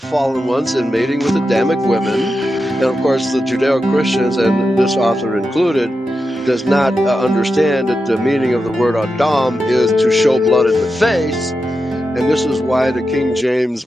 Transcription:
\new Staff \with { instrumentName = "Nylon-string guitar" } { \time 3/4 \key c \major \tempo 4 = 67 << { r4 \tuplet 3/2 { r4 g'8 } r4 | r2. | r4 \tuplet 3/2 { r4 g'8 } r4 | r4 \tuplet 3/2 { r4 a'8 } r4 |
r4 \tuplet 3/2 { r4 a'8 } r4 | } \\ { \tuplet 3/2 { c8 c'8 e'8 c'8 g4 g8 g'8 e'8 } | \tuplet 3/2 { c8 c'8 e'8 c'8 g8 g'8 g8 g'8 e'8 } | \tuplet 3/2 { c8 c'8 e'8 c'8 g4 g8 g'8 e'8 } | \tuplet 3/2 { a,8 f8 f'8 f8 a4 a8 a'8 f'8 } |
\tuplet 3/2 { f,8 c8 f'8 c8 a4 a8 a'8 f'8 } | } >> }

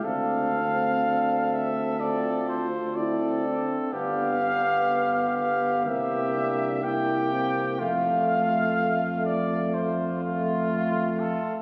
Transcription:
<<
  \new Staff \with { instrumentName = "Trumpet" } { \time 4/4 \key f \major \tempo 4 = 62 f''4. e''8 d''8 c''8 d''8 r8 | f''4. f''8 e''4 g''4 | f''4. d''8 c''8 f'4 a'8 | }
  \new Staff \with { instrumentName = "Trumpet" } { \time 4/4 \key f \major a'2 a'8 r8 a'4 | g'2 g'4 g'4 | f'4. r8 f'2 | }
  \new Staff \with { instrumentName = "Euphonium" } { \time 4/4 \key f \major d'8 c'8 d'8 r8 f'4 e'8 d'8 | d'8 b4. c'8 d'8 e'8 c'8 | a2.~ a8 r8 | }
  \new Staff \with { instrumentName = "French horn" } { \time 4/4 \key f \major c'2 c'8 r8 c'4 | b2 bes4 bes4 | a4. r8 a2 | }
  \new Staff \with { instrumentName = "Tuba" } { \clef bass \time 4/4 \key f \major d,2.~ d,8 r8 | g,,2 c,2 | f,2.~ f,8 r8 | }
>>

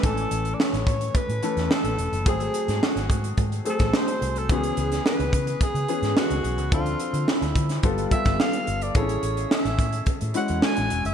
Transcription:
<<
  \new Staff \with { instrumentName = "Alto saxophone" } { \time 4/4 \key a \major \tempo 4 = 108 a'8.~ a'32 d''32 cis''4 b'4 a'4 | gis'4 fis'4 r8 a'8 bis'8. a'16 | gis'4 b'4 gis'4 fis'4 | f'4 e'4 r8 e''8 f''8. d''16 |
cis''4 e''4 r8 fis''8 gis''8. e''16 | }
  \new Staff \with { instrumentName = "Grand piano" } { \time 4/4 \key a \major <e a cis' gis''>4. r4 <e a cis' a'>4 r8 | <fis a bis gis'>4. r4 <fis a bis gis'>4 r8 | <e b cis' fis' gis'>4. r4 <e b cis' gis'>4 r8 | <f c' d' a'>4. r8 <g b f' a'>8 <g b f' a'>4 r8 |
<b cis' e' gis' a'>4. r4 <gis cis' e' fis'>4 r8 | }
  \new Staff \with { instrumentName = "Fingered electric bass" } { \clef bass \time 4/4 \key a \major a,,8 a,,8 r16 a,,16 a,8 r16 a,16 r16 e,16 r16 a,,16 e,,16 fis,,16 | gis,,8 r16 gis,16 r16 gis,,16 gis,8 gis,8 r16 a,,16 r8 bis,,8 | cis,8 cis,8 r16 cis,16 cis8 r16 cis16 r16 gis,16 r16 cis,16 b,,16 cis,16 | d,8 r16 d16 r16 d,16 d8 g,,8 r16 g,,16 r8 g,,8 |
a,,8 a,,8 r16 a,,16 a,8 r16 a,16 r16 e,16 r16 a,,16 e,,16 fis,,16 | }
  \new DrumStaff \with { instrumentName = "Drums" } \drummode { \time 4/4 <hh bd>16 hh16 hh16 hh16 sn16 <hh sn>16 <hh bd>16 hh16 <hh bd>16 hh16 hh16 <hh sn>16 sn16 hh16 hh16 hh16 | <hh bd>16 hh16 hh16 <hh sn>16 sn16 <hh sn>16 <hh bd>16 hh16 <hh bd>16 hh16 hh16 <hh bd sn>16 sn16 hh16 hh16 hh16 | <hh bd>16 hh16 hh16 <hh sn>16 sn16 hh16 <hh bd>16 hh16 <hh bd>16 hh16 hh16 <hh sn>16 sn16 hh16 hh16 hh16 | <hh bd>16 hh16 hh16 hh16 sn16 <hh sn>16 <hh bd>16 <hh sn>16 <hh bd>16 hh16 <hh bd>16 <hh bd sn>16 sn16 hh16 hh16 hh16 |
<hh bd>16 hh16 hh16 hh16 sn16 <hh sn>16 <hh bd>16 hh16 <hh bd>16 hh16 hh16 hh16 sn16 hh16 hh16 hh16 | }
>>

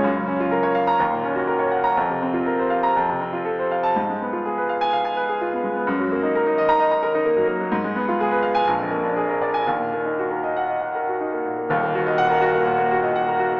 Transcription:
\new Staff \with { instrumentName = "Grand piano" } { \time 4/4 \key f \phrygian \tempo 4 = 124 << { r4. r16 bes''16 r4. r16 bes''16 | r4. r16 bes''16 r4. r16 a''16 | \key ees \minor r4. r16 aes''8 r4. r16 | r4. r16 bes''8 r4. r16 |
r4. r16 aes''16 r4. r16 aes''16 | r4. r16 ges''8 r4. r16 | r4 ges''8 r2 r8 | } \\ { ges,16 des16 des'16 f'16 bes'16 des''16 f''8 ees,16 bes,16 des'16 ges'16 bes'16 des''16 ges''8 | f,16 c16 c'16 f'16 bes'16 c''16 f''8 f,16 c16 c'16 f'16 a'16 c''16 f''8 | aes,16 aes16 ces'16 f'16 aes'16 ces''16 f''8 f''16 aes''16 ces''16 aes'16 f'16 ces'16 aes16 ces'16 | ges,16 ges16 bes16 ees'16 bes'16 ees'16 ees''8 ees''16 bes''16 bes'16 ees'16 bes16 ges16 bes16 ges16 |
aes,16 aes16 ces'16 f'16 aes'16 ces''16 f''8 bes,,16 f,16 bes16 d'16 aes'16 bes'16 d''8 | ees,16 bes,16 bes16 ees'16 ges'16 bes'16 ees''8 ees''16 ges''16 bes'16 ges'16 ees'16 bes16 bes,16 bes16 | <ees,, ees,>16 bes16 ges'16 ees''8 bes'16 ges'16 bes16 bes,16 bes16 ges'16 ees''16 ges''16 bes'16 ges'16 bes16 | } >> }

